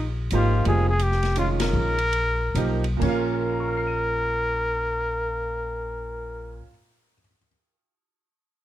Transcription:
0.00 0.28 A#1 medium
0.30 0.64 G#1 medium
0.30 0.85 F3 medium
0.30 0.85 A#3 medium
0.30 0.85 D#4 medium
0.30 0.65 F4 medium
0.30 hi-hat pedal medium
0.30 ride medium
0.35 0.85 G4 medium
0.65 1.70 F1 medium
0.65 0.87 G3 medium
0.65 0.87 C4 medium
0.65 0.87 F4 medium
0.65 0.88 G#4 medium
0.65 ride medium
0.89 1.04 G#4 loud
0.99 1.37 G4 medium
0.99 hi-hat pedal soft
0.99 ride medium
1.12 snare soft
1.23 snare soft
1.23 ride soft
1.36 1.94 D#3 soft
1.36 1.94 G#3 soft
1.36 1.94 C#4 soft
1.36 1.94 F4 medium
1.36 1.49 F4 medium
1.36 hi-hat pedal soft
1.36 ride medium
1.60 2.82 A#4 loud
1.60 snare medium
1.60 ride medium
1.73 2.51 A#1 medium
1.98 ride soft
2.13 ride medium
2.55 2.98 B1 medium
2.55 2.82 F3 medium
2.55 2.82 A#3 medium
2.55 2.83 D#4 medium
2.55 2.83 G4 medium
2.55 hi-hat pedal soft
2.55 ride medium
2.84 ride soft
2.97 6.60 A#2 medium
2.97 6.63 A#3 medium
3.01 6.60 A#1 medium
3.01 6.66 C#4 medium
3.01 6.64 A#4 medium
3.01 kick medium
3.01 crash medium
3.05 6.68 F4 medium
3.05 6.72 F5 medium
3.52 7.11 A#5 soft
3.60 7.19 C#6 soft
3.68 7.27 F6 soft
3.77 7.36 C7 soft
3.87 7.46 D#7 soft

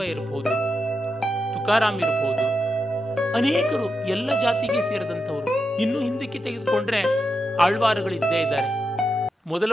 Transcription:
0.06 4.66 A2 medium
0.06 4.66 C#4 medium
0.06 4.66 G4 medium
0.06 4.66 B4 medium
0.46 1.22 E5 medium
1.22 1.95 G5 medium
2.02 2.37 E5 medium
2.38 3.17 E5 medium
3.17 3.55 C#5 medium
3.55 4.31 D#5 medium
4.31 4.68 E5 medium
4.67 9.29 A2 medium
4.67 9.29 C#4 medium
4.67 9.29 G4 medium
4.67 9.29 A4 medium
4.67 5.42 D#5 medium
5.47 6.20 C#5 medium
6.67 6.77 C5 medium
7.04 7.15 C5 medium
7.15 8.22 C#5 medium
8.22 8.57 E5 medium
8.58 8.97 G5 medium
8.99 9.29 F#5 medium

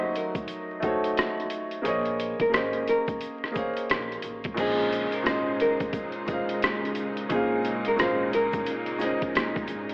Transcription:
0.00 0.10 F#1 medium
0.00 0.62 F#3 medium
0.00 0.80 A3 medium
0.00 0.82 D#4 medium
0.00 0.84 F#4 medium
0.00 0.16 C5 medium
0.00 0.85 C5 medium
0.00 0.87 C#5 medium
0.00 0.65 D#5 medium
0.15 0.80 A#4 medium
0.15 closed hi-hat medium
0.15 shaker soft
0.35 kick medium
0.35 closed hi-hat soft
0.35 shaker soft
0.48 closed hi-hat medium
0.48 shaker medium
0.80 1.65 A3 medium
0.80 1.66 D#4 medium
0.80 1.66 F#4 medium
0.80 kick medium
0.80 closed hi-hat medium
0.80 shaker medium
0.84 1.87 A4 medium
0.84 1.67 C5 medium
0.84 1.68 C#5 medium
1.04 closed hi-hat soft
1.04 shaker soft
1.17 cross-stick loud
1.17 closed hi-hat medium
1.17 shaker medium
1.40 closed hi-hat soft
1.50 closed hi-hat medium
1.50 shaker soft
1.71 closed hi-hat soft
1.82 2.32 A#1 loud
1.82 2.40 A#3 medium
1.82 2.41 G#4 medium
1.82 2.42 C5 medium
1.82 closed hi-hat medium
1.82 shaker medium
1.87 2.38 G#4 loud
1.87 2.43 C#5 medium
1.87 2.44 D#5 medium
2.05 closed hi-hat soft
2.19 closed hi-hat medium
2.19 shaker soft
2.40 2.53 A#4 medium
2.40 kick medium
2.40 closed hi-hat soft
2.49 3.35 A#3 medium
2.49 3.35 G#4 medium
2.49 3.36 C5 medium
2.54 2.83 G#1 medium
2.54 3.37 C#4 medium
2.54 2.85 C5 medium
2.54 3.38 D#5 medium
2.54 cross-stick loud
2.54 closed hi-hat medium
2.54 shaker medium
2.73 closed hi-hat soft
2.88 3.57 A#4 medium
2.88 closed hi-hat medium
2.88 shaker soft
3.08 kick medium
3.08 closed hi-hat soft
3.08 shaker soft
3.21 closed hi-hat medium
3.21 shaker medium
3.44 cross-stick soft
3.51 4.37 A#3 medium
3.51 4.38 G#4 medium
3.51 4.38 C5 medium
3.51 shaker medium
3.56 3.87 G#4 medium
3.56 4.39 C#5 medium
3.56 4.40 F5 medium
3.56 kick medium
3.56 closed hi-hat medium
3.77 closed hi-hat soft
3.77 shaker soft
3.90 4.19 A#1 medium
3.90 cross-stick loud
3.90 closed hi-hat medium
3.90 shaker medium
4.12 closed hi-hat soft
4.22 4.53 A1 medium
4.22 closed hi-hat medium
4.22 shaker soft
4.44 kick medium
4.44 closed hi-hat soft
4.54 5.13 A#2 medium
4.54 9.93 C#3 medium
4.54 5.14 G#3 medium
4.54 9.93 G#3 medium
4.54 5.14 C#4 medium
4.54 9.93 D#4 medium
4.54 7.27 C5 medium
4.54 kick loud
4.54 closed hi-hat medium
4.54 crash medium
4.54 shaker medium
4.58 5.05 A#1 loud
4.58 5.14 G#4 loud
4.58 5.15 C5 medium
4.58 5.16 D#5 medium
4.92 closed hi-hat medium
4.92 shaker soft
5.12 5.25 A#4 medium
5.12 closed hi-hat soft
5.23 5.55 G#1 medium
5.23 6.07 A#2 medium
5.23 6.08 G#3 medium
5.23 6.09 C#4 medium
5.23 cross-stick loud
5.23 closed hi-hat medium
5.23 shaker medium
5.28 6.10 C5 medium
5.28 5.58 C5 medium
5.28 6.11 D#5 medium
5.60 6.30 A#4 medium
5.60 closed hi-hat medium
5.60 shaker soft
5.80 kick medium
5.80 closed hi-hat soft
5.80 shaker soft
5.93 kick medium
5.93 closed hi-hat medium
5.93 shaker medium
6.12 closed hi-hat soft
6.26 7.11 A#2 medium
6.26 7.11 G#3 medium
6.26 7.12 C#4 medium
6.26 7.27 G#4 medium
6.26 kick medium
6.26 closed hi-hat medium
6.26 shaker soft
6.31 7.13 C5 medium
6.31 7.14 F5 medium
6.49 closed hi-hat soft
6.62 cross-stick loud
6.62 closed hi-hat medium
6.62 shaker medium
6.85 closed hi-hat soft
6.95 closed hi-hat medium
6.95 shaker soft
7.17 closed hi-hat soft
7.29 7.78 A#1 loud
7.29 7.87 A#2 medium
7.29 7.87 G#3 medium
7.29 9.93 A#3 medium
7.29 7.88 C#4 medium
7.29 7.83 G#4 loud
7.29 kick loud
7.29 closed hi-hat medium
7.29 shaker medium
7.33 7.89 C5 medium
7.33 7.90 F5 medium
7.64 closed hi-hat medium
7.64 shaker soft
7.85 7.99 A#4 medium
7.85 closed hi-hat soft
7.96 8.29 G#1 medium
7.96 8.81 A#2 medium
7.96 8.81 G#3 medium
7.96 8.82 C#4 medium
7.96 cross-stick loud
7.96 closed hi-hat medium
7.96 shaker medium
8.01 8.83 C5 medium
8.01 8.31 C5 medium
8.01 8.84 F5 medium
8.33 9.03 A#4 medium
8.33 closed hi-hat medium
8.33 shaker soft
8.52 kick medium
8.52 closed hi-hat soft
8.52 shaker soft
8.66 closed hi-hat medium
8.66 shaker medium
8.86 closed hi-hat soft
8.98 9.83 A#2 medium
8.98 9.84 G#3 medium
8.98 9.85 C#4 medium
8.98 closed hi-hat medium
8.98 shaker medium
9.03 9.33 G#4 medium
9.03 9.85 C5 medium
9.03 9.86 D#5 medium
9.22 kick medium
9.22 closed hi-hat soft
9.35 9.65 A#1 medium
9.35 cross-stick loud
9.35 closed hi-hat medium
9.35 shaker medium
9.56 kick medium
9.56 closed hi-hat soft
9.68 9.93 G#1 medium
9.68 closed hi-hat medium
9.68 shaker medium
9.89 closed hi-hat soft

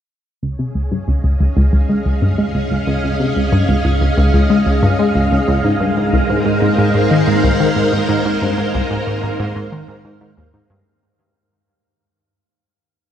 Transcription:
0.43 0.55 C#2 medium
0.43 5.65 C#4 medium
0.43 10.88 F5 medium
0.48 7.27 G#4 medium
0.59 0.71 C3 medium
0.75 0.91 C#2 medium
0.91 0.99 G2 medium
1.02 7.73 D#5 medium
1.08 1.15 C#2 medium
1.24 1.39 C#2 medium
1.33 7.73 F5 medium
1.40 1.48 C#2 medium
1.57 1.69 C#2 medium
1.73 1.85 C#2 medium
1.89 2.01 G#3 medium
2.06 2.21 C#2 medium
2.22 2.29 G2 medium
2.38 2.45 G#3 medium
2.55 2.70 C#2 medium
2.71 2.78 C#2 medium
2.87 2.99 C#2 loud
3.04 3.15 C#2 medium
3.20 3.32 C3 medium
3.36 3.52 C#2 medium
3.52 3.60 G2 loud
3.69 3.76 C#2 medium
3.85 4.00 C#2 medium
4.01 4.08 C#2 medium
4.17 4.29 C#2 medium
4.34 4.46 C#2 medium
4.50 4.62 G#3 medium
4.66 4.82 C#2 medium
4.83 4.90 G2 loud
4.99 5.06 G#3 medium
5.15 5.31 C#2 medium
5.32 5.39 C#2 medium
5.48 5.60 C#2 loud
5.64 5.76 G#2 medium
5.64 10.86 G#3 medium
5.79 5.92 G2 medium
5.79 10.86 A#4 medium
5.86 10.86 D#4 medium
5.97 6.12 G#2 medium
6.13 6.20 C2 loud
6.19 10.86 C5 medium
6.29 6.37 G#2 medium
6.46 6.61 G#2 medium
6.62 6.69 G#2 medium
6.78 6.90 G#2 medium
6.95 7.07 G#2 medium
7.11 7.23 D#3 medium
7.27 7.43 G#2 medium
7.44 7.51 C2 loud
7.60 7.67 D#3 medium
7.76 7.92 G#2 medium
7.93 8.00 G#2 medium
8.09 8.21 G#2 loud
8.25 8.37 G#2 medium
8.42 8.54 G2 medium
8.58 8.74 G#2 medium
8.74 8.81 C2 medium
8.91 8.98 G#2 medium
9.07 9.22 G#2 medium
9.23 9.30 G#2 medium
9.40 9.51 G#2 loud
9.56 9.68 G#2 medium
9.72 9.84 D#3 medium
9.88 10.00 G#2 medium
10.05 10.12 G#2 medium
10.21 10.33 G#2 medium
10.38 10.49 D#2 medium
10.54 10.61 G#2 medium
10.70 10.82 G2 loud

